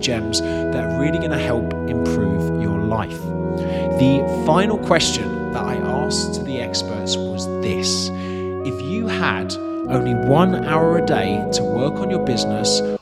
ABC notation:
X:1
M:4/4
L:1/8
Q:1/4=76
K:B
V:1 name="Flugelhorn"
B4 B4 | A4 B4 | A2 c3 d e d | f2 f2 f4 |]
V:2 name="French horn section"
G4 G4 | F4 F4 | F6 F E | F2 B A B2 c B |]
V:3 name="Euphonium"
E3 D B,3 z | C3 A, B, A, G,2 | F,6 z2 | D2 D2 D4 |]
V:4 name="Trombone" clef=bass
E,4 E,4 | F,4 F,4 | F,6- F, z | B, A, G,2 F, G,3 |]
V:5 name="Tuba" clef=bass
E,,8 | E,,4 D,,2 E,,2 | F,,6- F,, z | B,,,2 A,,,2 G,,,4 |]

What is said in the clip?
gems that are really going to help improve your life. The final question that I asked to the experts was this If you had only one hour a day to work on your business,